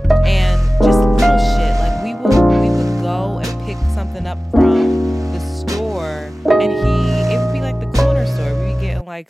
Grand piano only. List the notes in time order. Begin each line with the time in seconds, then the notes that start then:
Already playing: C#5
0.10 D#5
0.80 G#3 B3 D#4
0.86 G4
1.22 F5
2.25 G#3 C4
2.33 D4 F4
4.53 A#3 C#4 D#4
4.58 F#4
6.45 D#4 F#4 G#4
6.50 D#5
7.98 C#5